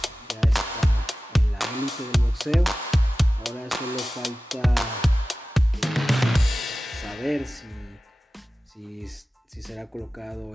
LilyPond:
\new DrumStaff \with { instrumentName = "Drums" } \drummode { \time 4/4 \tempo 4 = 114 hh8 hh16 bd16 <hc hh>8 <hh bd>8 hh8 <hh bd>8 <hc hh>8 hho8 | <hh bd>8 hh16 bd16 <hc hh>8 <hh bd>8 <hh bd>8 hh8 <hc hh>8 hho8 | hh8 hh16 bd16 <hc hh>8 <hh bd>8 hh8 <hh bd>8 <hh sn>16 sn16 <hho sn>16 sn16 | <cymc bd>4 r4 r4 r4 |
r4 r4 r4 r4 | }